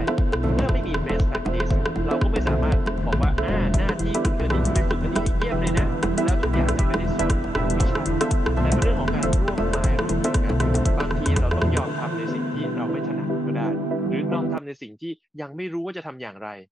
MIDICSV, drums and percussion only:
0, 0, Header, 1, 2, 480
1, 0, Start_track
1, 0, Tempo, 508475
1, 1609, Time_signature, 4, 2, 24, 8
1, 13762, End_track
2, 0, Start_track
2, 0, Title_t, "Drums"
2, 69, Note_on_c, 9, 60, 74
2, 75, Note_on_c, 9, 37, 90
2, 164, Note_off_c, 9, 60, 0
2, 170, Note_off_c, 9, 37, 0
2, 170, Note_on_c, 9, 36, 114
2, 171, Note_on_c, 9, 61, 61
2, 265, Note_off_c, 9, 36, 0
2, 265, Note_off_c, 9, 61, 0
2, 305, Note_on_c, 9, 60, 77
2, 315, Note_on_c, 9, 37, 91
2, 400, Note_off_c, 9, 60, 0
2, 409, Note_off_c, 9, 37, 0
2, 414, Note_on_c, 9, 63, 92
2, 416, Note_on_c, 9, 64, 83
2, 509, Note_off_c, 9, 63, 0
2, 510, Note_off_c, 9, 64, 0
2, 554, Note_on_c, 9, 61, 95
2, 555, Note_on_c, 9, 64, 92
2, 649, Note_off_c, 9, 61, 0
2, 649, Note_off_c, 9, 64, 0
2, 650, Note_on_c, 9, 36, 113
2, 651, Note_on_c, 9, 37, 78
2, 658, Note_on_c, 9, 63, 63
2, 744, Note_off_c, 9, 36, 0
2, 745, Note_off_c, 9, 37, 0
2, 752, Note_off_c, 9, 63, 0
2, 891, Note_on_c, 9, 37, 86
2, 896, Note_on_c, 9, 63, 60
2, 985, Note_off_c, 9, 37, 0
2, 990, Note_off_c, 9, 63, 0
2, 1033, Note_on_c, 9, 61, 64
2, 1127, Note_off_c, 9, 61, 0
2, 1130, Note_on_c, 9, 36, 112
2, 1225, Note_off_c, 9, 36, 0
2, 1273, Note_on_c, 9, 37, 77
2, 1367, Note_off_c, 9, 37, 0
2, 1377, Note_on_c, 9, 61, 84
2, 1471, Note_off_c, 9, 61, 0
2, 1512, Note_on_c, 9, 37, 92
2, 1606, Note_off_c, 9, 37, 0
2, 1610, Note_on_c, 9, 36, 111
2, 1610, Note_on_c, 9, 63, 93
2, 1611, Note_on_c, 9, 64, 93
2, 1704, Note_off_c, 9, 36, 0
2, 1704, Note_off_c, 9, 63, 0
2, 1705, Note_off_c, 9, 64, 0
2, 1752, Note_on_c, 9, 37, 90
2, 1846, Note_off_c, 9, 37, 0
2, 1847, Note_on_c, 9, 61, 62
2, 1942, Note_off_c, 9, 61, 0
2, 1993, Note_on_c, 9, 60, 70
2, 2087, Note_off_c, 9, 60, 0
2, 2090, Note_on_c, 9, 36, 117
2, 2091, Note_on_c, 9, 37, 76
2, 2184, Note_off_c, 9, 36, 0
2, 2185, Note_off_c, 9, 37, 0
2, 2227, Note_on_c, 9, 61, 85
2, 2230, Note_on_c, 9, 60, 75
2, 2321, Note_off_c, 9, 61, 0
2, 2325, Note_off_c, 9, 60, 0
2, 2332, Note_on_c, 9, 37, 84
2, 2333, Note_on_c, 9, 63, 90
2, 2336, Note_on_c, 9, 64, 77
2, 2427, Note_off_c, 9, 37, 0
2, 2428, Note_off_c, 9, 63, 0
2, 2431, Note_off_c, 9, 64, 0
2, 2481, Note_on_c, 9, 64, 91
2, 2570, Note_on_c, 9, 36, 115
2, 2576, Note_off_c, 9, 64, 0
2, 2664, Note_off_c, 9, 36, 0
2, 2701, Note_on_c, 9, 61, 61
2, 2712, Note_on_c, 9, 37, 78
2, 2796, Note_off_c, 9, 61, 0
2, 2806, Note_on_c, 9, 63, 65
2, 2807, Note_off_c, 9, 37, 0
2, 2901, Note_off_c, 9, 63, 0
2, 2951, Note_on_c, 9, 37, 89
2, 2951, Note_on_c, 9, 63, 80
2, 3045, Note_off_c, 9, 37, 0
2, 3045, Note_off_c, 9, 63, 0
2, 3049, Note_on_c, 9, 36, 114
2, 3050, Note_on_c, 9, 61, 95
2, 3144, Note_off_c, 9, 36, 0
2, 3144, Note_off_c, 9, 61, 0
2, 3192, Note_on_c, 9, 37, 87
2, 3286, Note_off_c, 9, 37, 0
2, 3287, Note_on_c, 9, 64, 103
2, 3381, Note_off_c, 9, 64, 0
2, 3528, Note_on_c, 9, 63, 79
2, 3529, Note_on_c, 9, 36, 107
2, 3532, Note_on_c, 9, 42, 51
2, 3532, Note_on_c, 9, 64, 101
2, 3622, Note_off_c, 9, 63, 0
2, 3623, Note_off_c, 9, 36, 0
2, 3626, Note_off_c, 9, 42, 0
2, 3626, Note_off_c, 9, 64, 0
2, 3671, Note_on_c, 9, 37, 86
2, 3675, Note_on_c, 9, 61, 56
2, 3765, Note_off_c, 9, 37, 0
2, 3769, Note_off_c, 9, 61, 0
2, 3769, Note_on_c, 9, 42, 28
2, 3864, Note_off_c, 9, 42, 0
2, 3913, Note_on_c, 9, 42, 39
2, 3914, Note_on_c, 9, 60, 63
2, 4007, Note_off_c, 9, 42, 0
2, 4008, Note_off_c, 9, 60, 0
2, 4009, Note_on_c, 9, 36, 110
2, 4011, Note_on_c, 9, 37, 73
2, 4011, Note_on_c, 9, 42, 50
2, 4011, Note_on_c, 9, 61, 89
2, 4103, Note_off_c, 9, 36, 0
2, 4105, Note_off_c, 9, 37, 0
2, 4105, Note_off_c, 9, 42, 0
2, 4105, Note_off_c, 9, 61, 0
2, 4150, Note_on_c, 9, 60, 80
2, 4244, Note_off_c, 9, 60, 0
2, 4249, Note_on_c, 9, 63, 81
2, 4250, Note_on_c, 9, 37, 86
2, 4256, Note_on_c, 9, 64, 77
2, 4343, Note_off_c, 9, 63, 0
2, 4344, Note_off_c, 9, 37, 0
2, 4350, Note_off_c, 9, 64, 0
2, 4383, Note_on_c, 9, 64, 84
2, 4393, Note_on_c, 9, 42, 40
2, 4477, Note_off_c, 9, 64, 0
2, 4483, Note_on_c, 9, 63, 62
2, 4487, Note_off_c, 9, 42, 0
2, 4488, Note_on_c, 9, 61, 55
2, 4489, Note_on_c, 9, 36, 112
2, 4489, Note_on_c, 9, 42, 49
2, 4578, Note_off_c, 9, 63, 0
2, 4582, Note_off_c, 9, 61, 0
2, 4584, Note_off_c, 9, 36, 0
2, 4584, Note_off_c, 9, 42, 0
2, 4632, Note_on_c, 9, 37, 76
2, 4726, Note_off_c, 9, 37, 0
2, 4728, Note_on_c, 9, 63, 69
2, 4822, Note_off_c, 9, 63, 0
2, 4866, Note_on_c, 9, 61, 84
2, 4872, Note_on_c, 9, 37, 85
2, 4872, Note_on_c, 9, 42, 39
2, 4960, Note_off_c, 9, 61, 0
2, 4966, Note_off_c, 9, 37, 0
2, 4966, Note_off_c, 9, 42, 0
2, 4968, Note_on_c, 9, 36, 108
2, 4969, Note_on_c, 9, 42, 50
2, 5063, Note_off_c, 9, 36, 0
2, 5064, Note_off_c, 9, 42, 0
2, 5113, Note_on_c, 9, 37, 90
2, 5207, Note_off_c, 9, 37, 0
2, 5350, Note_on_c, 9, 61, 56
2, 5353, Note_on_c, 9, 42, 40
2, 5445, Note_off_c, 9, 61, 0
2, 5447, Note_off_c, 9, 42, 0
2, 5447, Note_on_c, 9, 64, 95
2, 5449, Note_on_c, 9, 36, 106
2, 5450, Note_on_c, 9, 37, 74
2, 5450, Note_on_c, 9, 42, 51
2, 5456, Note_on_c, 9, 63, 91
2, 5542, Note_off_c, 9, 64, 0
2, 5543, Note_off_c, 9, 36, 0
2, 5544, Note_off_c, 9, 37, 0
2, 5544, Note_off_c, 9, 42, 0
2, 5550, Note_off_c, 9, 63, 0
2, 5690, Note_on_c, 9, 37, 84
2, 5690, Note_on_c, 9, 42, 29
2, 5695, Note_on_c, 9, 61, 92
2, 5784, Note_off_c, 9, 37, 0
2, 5784, Note_off_c, 9, 42, 0
2, 5789, Note_off_c, 9, 61, 0
2, 5828, Note_on_c, 9, 60, 64
2, 5831, Note_on_c, 9, 42, 41
2, 5923, Note_off_c, 9, 60, 0
2, 5926, Note_off_c, 9, 42, 0
2, 5928, Note_on_c, 9, 36, 107
2, 5932, Note_on_c, 9, 42, 50
2, 6022, Note_off_c, 9, 36, 0
2, 6026, Note_off_c, 9, 42, 0
2, 6071, Note_on_c, 9, 37, 74
2, 6075, Note_on_c, 9, 60, 69
2, 6166, Note_off_c, 9, 37, 0
2, 6167, Note_on_c, 9, 63, 85
2, 6170, Note_off_c, 9, 60, 0
2, 6170, Note_on_c, 9, 61, 61
2, 6173, Note_on_c, 9, 64, 76
2, 6261, Note_off_c, 9, 63, 0
2, 6265, Note_off_c, 9, 61, 0
2, 6268, Note_off_c, 9, 64, 0
2, 6311, Note_on_c, 9, 37, 82
2, 6311, Note_on_c, 9, 42, 40
2, 6311, Note_on_c, 9, 64, 77
2, 6405, Note_off_c, 9, 64, 0
2, 6406, Note_off_c, 9, 37, 0
2, 6406, Note_off_c, 9, 42, 0
2, 6408, Note_on_c, 9, 36, 106
2, 6409, Note_on_c, 9, 42, 50
2, 6502, Note_off_c, 9, 36, 0
2, 6503, Note_off_c, 9, 42, 0
2, 6549, Note_on_c, 9, 61, 80
2, 6550, Note_on_c, 9, 37, 86
2, 6643, Note_off_c, 9, 61, 0
2, 6644, Note_off_c, 9, 37, 0
2, 6654, Note_on_c, 9, 63, 65
2, 6748, Note_off_c, 9, 63, 0
2, 6788, Note_on_c, 9, 63, 82
2, 6791, Note_on_c, 9, 42, 41
2, 6883, Note_off_c, 9, 63, 0
2, 6885, Note_off_c, 9, 42, 0
2, 6887, Note_on_c, 9, 36, 109
2, 6890, Note_on_c, 9, 37, 75
2, 6890, Note_on_c, 9, 42, 51
2, 6982, Note_off_c, 9, 36, 0
2, 6984, Note_off_c, 9, 37, 0
2, 6984, Note_off_c, 9, 42, 0
2, 7023, Note_on_c, 9, 61, 57
2, 7118, Note_off_c, 9, 61, 0
2, 7127, Note_on_c, 9, 37, 84
2, 7131, Note_on_c, 9, 64, 88
2, 7222, Note_off_c, 9, 37, 0
2, 7225, Note_off_c, 9, 64, 0
2, 7269, Note_on_c, 9, 42, 40
2, 7362, Note_on_c, 9, 61, 78
2, 7363, Note_off_c, 9, 42, 0
2, 7364, Note_on_c, 9, 63, 85
2, 7367, Note_on_c, 9, 36, 106
2, 7368, Note_on_c, 9, 42, 53
2, 7372, Note_on_c, 9, 64, 85
2, 7457, Note_off_c, 9, 61, 0
2, 7459, Note_off_c, 9, 63, 0
2, 7462, Note_off_c, 9, 36, 0
2, 7462, Note_off_c, 9, 42, 0
2, 7466, Note_off_c, 9, 64, 0
2, 7508, Note_on_c, 9, 37, 72
2, 7602, Note_off_c, 9, 37, 0
2, 7606, Note_on_c, 9, 42, 29
2, 7700, Note_off_c, 9, 42, 0
2, 7748, Note_on_c, 9, 37, 83
2, 7748, Note_on_c, 9, 42, 43
2, 7748, Note_on_c, 9, 60, 72
2, 7841, Note_on_c, 9, 61, 56
2, 7843, Note_off_c, 9, 37, 0
2, 7843, Note_off_c, 9, 42, 0
2, 7843, Note_off_c, 9, 60, 0
2, 7846, Note_on_c, 9, 36, 105
2, 7846, Note_on_c, 9, 42, 51
2, 7935, Note_off_c, 9, 61, 0
2, 7940, Note_off_c, 9, 42, 0
2, 7941, Note_off_c, 9, 36, 0
2, 7988, Note_on_c, 9, 60, 70
2, 7989, Note_on_c, 9, 37, 88
2, 8082, Note_off_c, 9, 60, 0
2, 8083, Note_off_c, 9, 37, 0
2, 8089, Note_on_c, 9, 64, 87
2, 8093, Note_on_c, 9, 63, 88
2, 8184, Note_off_c, 9, 64, 0
2, 8188, Note_off_c, 9, 63, 0
2, 8226, Note_on_c, 9, 64, 93
2, 8229, Note_on_c, 9, 42, 41
2, 8232, Note_on_c, 9, 61, 78
2, 8321, Note_off_c, 9, 64, 0
2, 8324, Note_off_c, 9, 42, 0
2, 8326, Note_on_c, 9, 36, 110
2, 8327, Note_off_c, 9, 61, 0
2, 8327, Note_on_c, 9, 37, 71
2, 8327, Note_on_c, 9, 42, 53
2, 8341, Note_on_c, 9, 63, 64
2, 8420, Note_off_c, 9, 36, 0
2, 8421, Note_off_c, 9, 37, 0
2, 8421, Note_off_c, 9, 42, 0
2, 8436, Note_off_c, 9, 63, 0
2, 8570, Note_on_c, 9, 37, 82
2, 8576, Note_on_c, 9, 63, 56
2, 8664, Note_off_c, 9, 37, 0
2, 8670, Note_off_c, 9, 63, 0
2, 8710, Note_on_c, 9, 42, 42
2, 8715, Note_on_c, 9, 61, 61
2, 8804, Note_off_c, 9, 42, 0
2, 8807, Note_on_c, 9, 36, 105
2, 8808, Note_on_c, 9, 42, 55
2, 8809, Note_off_c, 9, 61, 0
2, 8901, Note_off_c, 9, 36, 0
2, 8902, Note_off_c, 9, 42, 0
2, 8948, Note_on_c, 9, 37, 73
2, 9041, Note_on_c, 9, 61, 82
2, 9042, Note_off_c, 9, 37, 0
2, 9136, Note_off_c, 9, 61, 0
2, 9189, Note_on_c, 9, 37, 82
2, 9189, Note_on_c, 9, 42, 43
2, 9283, Note_off_c, 9, 37, 0
2, 9283, Note_off_c, 9, 42, 0
2, 9286, Note_on_c, 9, 36, 108
2, 9288, Note_on_c, 9, 42, 55
2, 9290, Note_on_c, 9, 63, 92
2, 9291, Note_on_c, 9, 64, 104
2, 9381, Note_off_c, 9, 36, 0
2, 9382, Note_off_c, 9, 42, 0
2, 9384, Note_off_c, 9, 63, 0
2, 9386, Note_off_c, 9, 64, 0
2, 9428, Note_on_c, 9, 37, 86
2, 9523, Note_off_c, 9, 37, 0
2, 9525, Note_on_c, 9, 61, 63
2, 9527, Note_on_c, 9, 42, 31
2, 9619, Note_off_c, 9, 61, 0
2, 9621, Note_off_c, 9, 42, 0
2, 9668, Note_on_c, 9, 42, 45
2, 9669, Note_on_c, 9, 60, 79
2, 9763, Note_off_c, 9, 42, 0
2, 9764, Note_off_c, 9, 60, 0
2, 9764, Note_on_c, 9, 37, 72
2, 9764, Note_on_c, 9, 42, 55
2, 9766, Note_on_c, 9, 36, 110
2, 9858, Note_off_c, 9, 37, 0
2, 9858, Note_off_c, 9, 42, 0
2, 9860, Note_off_c, 9, 36, 0
2, 9906, Note_on_c, 9, 60, 74
2, 9909, Note_on_c, 9, 61, 88
2, 10000, Note_off_c, 9, 60, 0
2, 10003, Note_off_c, 9, 61, 0
2, 10007, Note_on_c, 9, 37, 85
2, 10007, Note_on_c, 9, 42, 30
2, 10009, Note_on_c, 9, 63, 91
2, 10013, Note_on_c, 9, 64, 95
2, 10101, Note_off_c, 9, 37, 0
2, 10101, Note_off_c, 9, 42, 0
2, 10103, Note_off_c, 9, 63, 0
2, 10107, Note_off_c, 9, 64, 0
2, 10141, Note_on_c, 9, 60, 78
2, 10149, Note_on_c, 9, 42, 43
2, 10154, Note_on_c, 9, 64, 97
2, 10235, Note_off_c, 9, 60, 0
2, 10244, Note_off_c, 9, 42, 0
2, 10246, Note_on_c, 9, 36, 111
2, 10248, Note_off_c, 9, 64, 0
2, 10248, Note_on_c, 9, 42, 55
2, 10341, Note_off_c, 9, 36, 0
2, 10342, Note_off_c, 9, 42, 0
2, 10386, Note_on_c, 9, 37, 74
2, 10392, Note_on_c, 9, 61, 61
2, 10481, Note_off_c, 9, 37, 0
2, 10485, Note_on_c, 9, 37, 58
2, 10487, Note_off_c, 9, 61, 0
2, 10495, Note_on_c, 9, 63, 62
2, 10580, Note_off_c, 9, 37, 0
2, 10589, Note_off_c, 9, 63, 0
2, 10628, Note_on_c, 9, 37, 59
2, 10628, Note_on_c, 9, 42, 44
2, 10636, Note_on_c, 9, 63, 77
2, 10722, Note_off_c, 9, 37, 0
2, 10722, Note_off_c, 9, 42, 0
2, 10727, Note_on_c, 9, 36, 111
2, 10727, Note_on_c, 9, 37, 77
2, 10727, Note_on_c, 9, 42, 57
2, 10729, Note_on_c, 9, 61, 83
2, 10730, Note_off_c, 9, 63, 0
2, 10822, Note_off_c, 9, 36, 0
2, 10822, Note_off_c, 9, 37, 0
2, 10822, Note_off_c, 9, 42, 0
2, 10824, Note_off_c, 9, 61, 0
2, 10868, Note_on_c, 9, 37, 70
2, 10962, Note_off_c, 9, 37, 0
2, 10965, Note_on_c, 9, 37, 89
2, 10968, Note_on_c, 9, 64, 106
2, 11060, Note_off_c, 9, 37, 0
2, 11062, Note_off_c, 9, 64, 0
2, 11109, Note_on_c, 9, 37, 83
2, 11109, Note_on_c, 9, 42, 44
2, 11203, Note_off_c, 9, 37, 0
2, 11203, Note_off_c, 9, 42, 0
2, 13762, End_track
0, 0, End_of_file